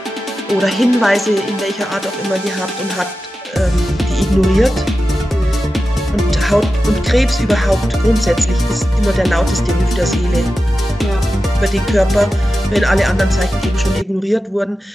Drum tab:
CC |----------------|----------------|x---------------|----------------|
RD |----------------|----------------|----------------|----------------|
HH |xxoxxxoxxxoxxxox|xxo-xxoxxxox----|xxoxxxoxxxoxxxox|xxoxxxoxxxoxxxox|
SH |x-xxxxxxxxxxx-xx|xxxxxxxxxxxx----|x-xxxxxxxxxxx-xx|x-xxxxxxxxxxx-xx|
SD |oooooooooooooooo|oooooooooooo--oo|----o-------o---|----o-------o---|
BD |----------------|----------------|o---o-o-o---o---|o---o-o-o---o---|

CC |----------------|----------------|----------------|----------------|
RD |----------------|----------------|x-x-x-x-x-x-x-x-|x-x-x-x-x-x-x-x-|
HH |xxoxxxoxxxoxxxox|xxoxxxoxxxoxxxox|xxoxxxoxxxoxxxox|xxoxxxoxxxoxxxox|
SH |x-xxxxxxxxxxx-xx|x-xxxxxxxxxxx-xx|x-xxxxxxxxxxx-xx|x-xxxxxxxxxxx-xx|
SD |----o-------o---|----o-------o---|----o-------o---|----o-------o---|
BD |o---o-o-o---o---|o---o-o-o---o---|o---o-o-o---o---|o---o-o-o---o---|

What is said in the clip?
oder Hinweise in welcher Art auch immer gehabt und hat ähm, die ignoriert. Mhm. Und Haut und Krebs überhaupt grundsätzlich ist immer der lauteste Ruf der Seele ja. Über den Körper, wenn alle anderen Zeichen eben schon ignoriert wurden.